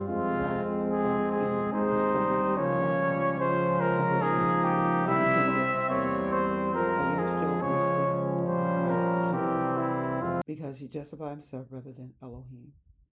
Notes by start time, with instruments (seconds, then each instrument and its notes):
0.08 tuba F2, trombone G#3, french horn C4, flugelhorn C4, trumpet F4
0.91 trumpet G#4
1.32 trumpet G#4
1.73 tuba D#2, trombone G#3, french horn C4, flugelhorn D#4, trumpet C5
2.15 trombone G3
2.56 tuba C#2, trombone F3, french horn A#3, flugelhorn C#4, trumpet C#5
2.99 french horn G3
3.39 trombone F3, french horn G#3, flugelhorn C#4, trumpet C5
3.81 trumpet A#4
4.21 trombone F3, french horn A#3, flugelhorn D#4, trumpet G#4
4.64 trumpet G4
5.06 tuba C2, trombone G3, french horn C4, flugelhorn E4, trumpet E5
5.49 flugelhorn C4
5.90 tuba E2, trombone G3, french horn A#3, trumpet C#5
6.33 trumpet C5
6.74 tuba F2, trombone F3, french horn G#3, trumpet A#4
7.19 trumpet G#4
7.62 tuba C#2, trombone F3, flugelhorn C#4, trumpet C#5
8.05 trombone F3
8.46 tuba A#1, french horn G3, flugelhorn C#4, trumpet C5
8.89 trumpet A#4
9.33 tuba C2, trombone E3, french horn G3, flugelhorn C4, trumpet G4
9.78 trumpet E4
10.21 tuba F2, trombone F3, french horn G#3, flugelhorn C4, trumpet F4